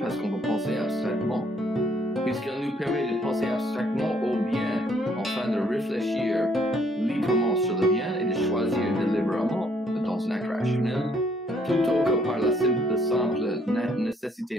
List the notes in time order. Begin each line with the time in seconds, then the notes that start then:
Already playing: F#3
0.09 D2 D4
0.44 D4
0.65 D3 A3
1.03 F#3
1.21 A2
1.58 A3
1.75 D3 F#4
2.16 C4
2.30 A2
2.35 C#4
2.86 E3 F4
3.22 A3
3.40 E2 C#4
3.78 A3
3.98 E3 C4
4.33 A3
4.53 A2 C#4
4.89 C4
5.06 E3 F#3 C#4
5.25 A3
5.43 A3
5.62 E2
5.99 E4
6.18 E3 E4
6.55 C4
6.73 D2 D4
7.09 F#3
7.22 D3 F4
7.28 F#4
7.63 F#3
7.82 A2 F#4
8.20 A3
8.36 D4
8.40 F#2
8.72 G2 C#4
8.94 A2 E3 A3
9.32 A3
9.49 E3 A3
9.87 A3
10.04 E2
10.41 A3
10.60 B2
10.95 C#3
11.14 D2 F#4
11.48 F#3 C4 E4
11.68 D3 C4 E4
11.87 C4 E4
12.05 F#3 D4 F#4
12.24 A2 D4 F#4
12.42 D4 F#4
12.59 A3 F#4
12.76 D3 A3
13.13 F#3
13.32 G2 D4
13.68 B3
13.88 D3 D4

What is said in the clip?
parce qu'on peut penser abstraitement, puisqu'elle nous permet de penser abstraitement au bien, afin de réfléchir librement sur le bien et de choisir délibérément dans un acte rationnel, plutôt que par la simple, simple nécessité